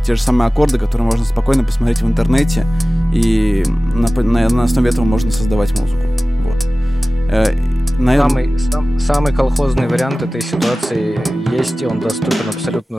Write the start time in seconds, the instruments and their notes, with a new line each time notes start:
Already playing: sub bass E1, synth drone E3 B3 B4
0.27 closed hi-hat
0.69 closed hi-hat
1.11 closed hi-hat
1.53 closed hi-hat
1.96 closed hi-hat
2.38 closed hi-hat
2.80 closed hi-hat
3.01 sub bass E1, synth drone A4
3.23 closed hi-hat
3.65 closed hi-hat
4.07 closed hi-hat
4.49 closed hi-hat
4.91 closed hi-hat
5.34 closed hi-hat
5.76 closed hi-hat
6.18 closed hi-hat
6.61 closed hi-hat
7.03 closed hi-hat
7.45 closed hi-hat
7.87 closed hi-hat
8.30 closed hi-hat
8.72 closed hi-hat
9.14 closed hi-hat
9.26 closed hi-hat
9.56 closed hi-hat
9.77 sub bass E1, synth drone E3 B3 B4, high bongo, low conga
9.90 high conga
9.98 closed hi-hat
10.11 high bongo
10.20 high conga
10.41 closed hi-hat
10.53 high bongo, high conga
10.62 snare
10.83 sub bass E1, closed hi-hat, high bongo
10.95 high conga
11.16 low conga
11.25 sub bass E1, closed hi-hat, high bongo, high conga
11.46 low conga
11.58 high bongo, high conga
11.68 sub bass E1, closed hi-hat
11.90 high conga
12.01 high bongo
12.10 sub bass E1, closed hi-hat
12.22 high conga
12.31 snare, high bongo
12.52 sub bass D#1, closed hi-hat
12.64 high conga
12.73 sub bass B1, high bongo